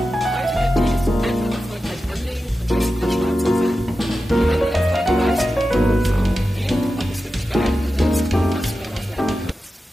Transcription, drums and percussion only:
0.20 cross-stick, closed hi-hat
0.53 open hi-hat
0.87 closed hi-hat
1.06 open hi-hat
1.19 open hi-hat
1.51 cross-stick, closed hi-hat
1.71 open hi-hat
1.83 snare, open hi-hat
2.04 kick
2.15 closed hi-hat
2.35 open hi-hat
2.48 open hi-hat
2.80 cross-stick, closed hi-hat
3.01 open hi-hat
3.13 open hi-hat
3.45 closed hi-hat
3.65 open hi-hat
3.88 floor tom
3.99 snare
4.09 snare
4.29 kick, crash
4.75 hi-hat pedal, ride
4.95 ride
5.07 ride
5.40 hi-hat pedal, ride
5.61 ride
5.73 ride
6.05 hi-hat pedal, ride
6.25 ride
6.36 ride
6.69 hi-hat pedal, ride
7.00 ride
7.34 hi-hat pedal, ride
7.54 ride
7.66 ride
7.98 hi-hat pedal, ride
8.19 ride
8.31 ride
8.51 ride
8.64 hi-hat pedal, ride
8.84 ride
8.96 ride
9.28 hi-hat pedal, ride

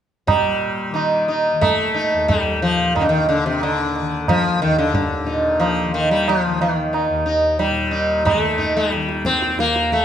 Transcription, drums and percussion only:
0.28 tabla na, tabla ge
0.96 tabla na
1.29 tabla na
1.62 tabla na, tabla ge
2.29 tabla tin, tabla ge
2.96 tabla na, tabla ge
3.62 tabla na
3.96 tabla na
4.28 tabla na, tabla ge
4.94 tabla tin, tabla ge
5.61 tabla na
6.28 tabla na
6.61 tabla na
6.94 tabla na
7.60 tabla tin
8.27 tabla na, tabla ge
8.59 tabla ge
8.92 tabla te
9.09 tabla te
9.25 tabla ke
9.42 tabla te
9.59 tabla te
9.76 tabla te
9.92 tabla ke

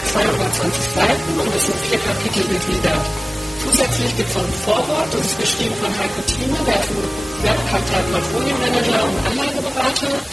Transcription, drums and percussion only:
0.06 high bongo, maracas
0.29 high bongo, claves, maracas
0.51 high bongo, maracas
0.73 maracas
0.95 high bongo, low bongo, claves, maracas
1.17 high bongo, maracas
1.39 high bongo, maracas
1.62 high bongo, claves, maracas
1.84 high bongo, maracas
2.06 high bongo, maracas
2.28 high bongo, claves, maracas
2.50 maracas
2.72 high bongo, low bongo, maracas
2.95 high bongo, maracas
3.17 high bongo, claves, maracas
3.39 high bongo
3.61 high bongo, maracas
3.83 high bongo, claves, maracas
4.05 high bongo, maracas
4.28 maracas
4.50 high bongo, low bongo, claves, maracas
4.73 high bongo, maracas
4.95 high bongo, maracas
5.17 high bongo, claves
5.39 high bongo, maracas
5.62 high bongo, maracas
5.84 high bongo, claves, maracas
6.28 high bongo, low bongo, maracas
6.51 high bongo, maracas
6.73 high bongo, claves, maracas
6.96 high bongo, maracas
7.18 high bongo, maracas
7.40 high bongo, claves, maracas
7.62 high bongo, maracas
7.85 maracas
8.07 high bongo, low bongo, claves, maracas
8.29 high bongo, maracas
8.51 high bongo, maracas
8.74 high bongo, claves, maracas
8.96 high bongo, maracas
9.18 high bongo, maracas

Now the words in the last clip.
220 Seiten und ist in vier Kapitel gegliedert. Zusätzlich gibt es noch ein Vorwort, das ist geschrieben von Heiko Thieme, der ist ein sehr bekannter Portfolio-Manager und Anlageberater.